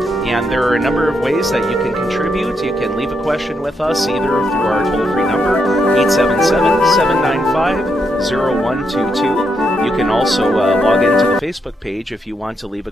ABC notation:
X:1
M:6/8
L:1/16
Q:3/8=95
K:Gm
V:1 name="Flute"
g12 | b6 ^f6 | g8- g z3 | [K:G] g2 a2 b2 a2 g2 f2 |
g2 f2 e2 d6 | g2 a2 b2 a2 g2 a2 | d8- d2 z2 | g2 a2 b2 a2 g2 f2 |
g2 f2 e2 d6 |]
V:2 name="Oboe"
B6 B6 | B6 d6 | d8- d2 z2 | [K:G] d B d B d B F A F A F A |
d B d B d B d B d B d B | G B G B G B A c A c A c | d B d B d B F A F A F A | d B d B d B F A F A F A |
d B d B d B d B d B d B |]
V:3 name="Clarinet"
G2 F2 E2 D4 z2 | G2 A2 B2 A2 G2 ^F2 | G6 z6 | [K:G] D B, D B, D B, D F D F D F |
D B, D B, D B, D B, D B, D B, | E G E G E G E C E C E C | D B, D B, D B, A,2 C2 D2 | D B, D B, D B, D F D F D F |
D B, D B, D B, D B, D B, D B, |]
V:4 name="French horn" clef=bass
G,6 B,6 | G,6 ^F,6 | B,8- B,2 z2 | [K:G] B, G, B, G, B, G, A, F, A, F, A, F, |
B, G, B, G, B, G, B, G, B, G, B, G, | E, G, E, G, E, G, C, E, C, E, C, E, | B, G, B, G, B, G, A, F, A, F, A, F, | B, G, B, G, B, G, A, F, A, F, A, F, |
B, G, B, G, B, G, B, G, B, G, B, G, |]
V:5 name="Bassoon" clef=bass
G,,12 | E,,6 D,,6 | G,,8- G,,2 z2 | [K:G] G,,6 D,,6 |
G,,12 | E,,6 C,,6 | D,,8- D,,2 z2 | G,,6 D,,6 |
G,,12 |]